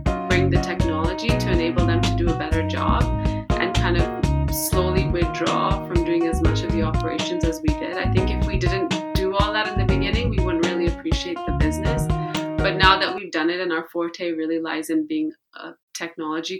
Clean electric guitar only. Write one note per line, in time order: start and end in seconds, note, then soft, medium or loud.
0.07 0.44 F4 medium
0.55 0.74 F#4 medium
0.80 0.98 D#4 medium
1.04 1.23 D#4 medium
1.29 1.66 D#4 medium
1.78 2.15 F4 medium
2.27 2.46 F#4 medium
2.52 2.71 D#4 medium
2.77 2.95 D#4 medium
3.01 3.38 D#4 medium
3.50 3.87 F4 medium
3.99 4.18 F#4 medium
4.23 4.42 D#4 medium
4.48 4.67 D#4 medium
4.72 5.10 D#4 medium
5.22 5.40 F4 medium
5.47 5.84 D#4 medium
5.96 6.14 D#4 medium
6.21 6.39 F#4 medium
6.45 6.82 D#4 medium
6.94 7.13 F4 medium
7.19 7.56 D#4 medium
7.68 7.87 D#4 medium
7.93 8.11 F#4 medium
8.17 8.54 D#4 medium
8.66 8.85 F4 medium
8.91 9.28 D#4 medium
9.40 9.59 D#4 medium
9.65 9.83 F#4 medium
9.89 10.26 C#4 medium
10.38 10.57 D#4 medium
10.63 11.00 C#4 medium
11.12 11.30 C#4 medium
11.36 11.55 F4 medium
11.61 11.98 D#4 medium
12.10 12.28 F4 medium
12.35 12.72 D#4 medium
12.83 13.02 D#4 medium
13.08 13.18 F#4 medium